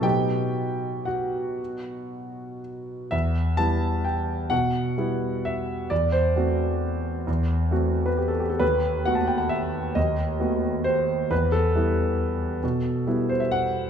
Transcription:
X:1
M:3/4
L:1/16
Q:1/4=132
K:Em
V:1 name="Grand piano"
[Gg]8 [Ff]4- | [Ff]8 z4 | e4 a4 g4 | f8 e4 |
d2 c8- c2- | c6- c B G A G A | B4 f a g f e4 | ^d8 c4 |
B2 A8- A2- | A6 c e f4 |]
V:2 name="Grand piano"
[B,,F,B,^D]12- | [B,,F,B,^D]12 | E,,4 [G,B,E]8 | B,,4 [G,B,E]8 |
E,,4 [A,CF]8 | E,,4 [A,CF]8 | ^D,,4 [A,B,F]8 | ^D,,4 [A,B,F]8 |
E,,4 [G,B,E]8 | B,,4 [G,B,E]8 |]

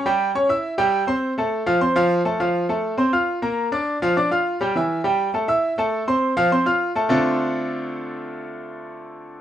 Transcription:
X:1
M:4/4
L:1/8
Q:1/4=204
K:Dm
V:1 name="Grand piano"
[G,Gg]2 [^C^c^c'] [Eee']2 [G,Gg]2 [=C=c=c']- | [Ccc'] [A,Aa]2 [F,Ff] [Ccc'] [F,Ff]2 [A,Aa] | [F,Ff]2 [A,Aa]2 [Ccc'] [Fff']2 [B,Bb]- | [B,Bb] [Ddd']2 [F,Ff] [Ddd'] [Fff']2 [G,Gg] |
[E,Ee]2 [G,Gg]2 [A,Aa] [Eee']2 [A,Aa]- | [A,Aa] [Ccc']2 [F,Ff] [Ccc'] [Fff']2 [A,Aa] | [D,A,CDFA]8- | [D,A,CDFA]8 |]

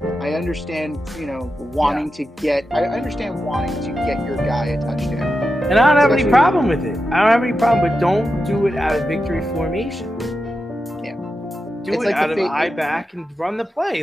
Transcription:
X:1
M:3/4
L:1/16
Q:1/4=70
K:Bb
V:1 name="Grand piano"
A8- A2 z2 | f4 g2 f2 d4 | e d c2 A8 | f6 d2 c4 |
B8- B2 z2 |]
V:2 name="Grand piano"
[F,,F,C]12 | B,,, D B, F, F,, D B, F, D,, D B, F, | C,, E C F, C, E C F,2 E C F, | D,, D B, F, E,, G C G, F,, F C A, |
B,, F D B, F, F D B,2 F D B, |]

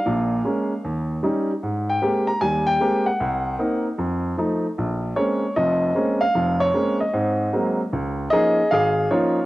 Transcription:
X:1
M:4/4
L:1/8
Q:"Swing" 1/4=152
K:Bbm
V:1 name="Grand piano"
f4- f z3 | z =g2 b a g2 _g- | g3 z4 z | z2 d2 e3 f- |
f d2 e4 z | [K:Db] z2 [Ae]2 [Af]2 [Fd]2 |]
V:2 name="Grand piano"
[B,,,B,,]2 [A,B,D] z E,,2 [=G,DE] z | A,,2 [A,B,C=G] z [E,,=G,]2 [A,B,CG] z | C,,2 [B,CE] z F,,2 [F,=A,E] z | B,,,2 [A,B,CD] z [F,,,F,,]2 [A,B,CD] z |
[F,,,F,,]2 [A,B,CD] z [A,,C]2 [G,A,B,C] z | [K:Db] D,,2 [F,B,DE] z A,,,2 [F,B,DE] z |]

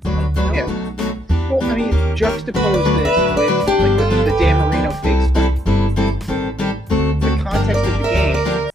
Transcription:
X:1
M:4/4
L:1/8
Q:"Swing" 1/4=193
K:D
V:1 name="Steel-string acoustic guitar"
z8 | z8 | B d2 e2 d2 G- | G A2 B4 z |
z8 | z8 | _B d2 e2 d2 z |]
V:2 name="Violin"
z8 | z8 | F B2 B2 B2 D- | D =F2 G4 z |
z8 | z8 | G _B2 B2 B2 z |]
V:3 name="Steel-string acoustic guitar"
[D,F,A,DFB] z [D,F,A,DFB] [A,DFB] [B,,F,A,^DF] z [B,,F,A,DF] z | [E,B,DG] z [E,B,DG] [B,DG] [_E,_B,_DG_B] z [E,B,DGB] z | [D,F,A,DFB] z [D,F,A,DFB] z [D,F,A,DFB] z [D,F,A,DFB] z | [D,=F,B,DG] z [D,F,B,DG] z [D,F,B,DG] z [D,F,B,DG] z |
[=C,E,G,=CEA] z [C,E,G,CEA] z [C,E,G,CEA] z [C,E,G,CEA] z | [_E,G,=CGA] z [E,G,CGA] z [D,A,CFA] z [D,A,CFA] z | [D,=F,_B,DG] z [D,F,B,DG] z [D,F,B,DG] z [D,F,B,DG] z |]
V:4 name="Upright bass" clef=bass
D,,4 B,,,4 | E,,4 _E,,4 | D,,4 A,,,4 | G,,,4 D,,4 |
=C,,4 G,,,4 | A,,,4 D,,4 | G,,,4 D,,4 |]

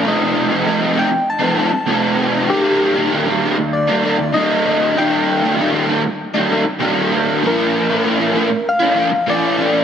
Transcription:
X:1
M:4/4
L:1/16
Q:1/4=98
K:Eblyd
V:1 name="Soft synth lead"
e6 g2 a6 z2 | G6 z2 d4 e4 | g4 z12 | B8 f4 d4 |]
V:2 name="Overdriven electric guitar"
[F,,C,F,A,CE]3 [F,A,CE] [F,,C,F,A,CE] [F,A,CE] [F,A,CE]3 [F,A,CE] [F,A,CE]2 [F,,C,F,A,CE]2 [F,A,CE]2 | [E,,B,,E,G,B,E]3 [E,G,B,E] [E,,B,,E,G,B,E] [E,G,B,E] [E,G,B,E]3 [E,G,B,E] [E,G,B,E]2 [E,,B,,E,G,B,E]2 [E,G,B,E]2 | [E,,B,,E,G,B,E]3 [E,G,B,E] [E,,B,,E,G,B,E] [E,G,B,E] [E,G,B,E]3 [E,G,B,E] [E,G,B,E]2 [E,,B,,E,G,B,E]2 [E,G,B,E]2 | [B,,F,B,DF]3 [B,DF] [B,,F,B,DF] [B,DF] [F,B,DF]3 [B,DF] [F,B,DF]2 [B,,F,B,DF]2 [F,B,DF]2 |]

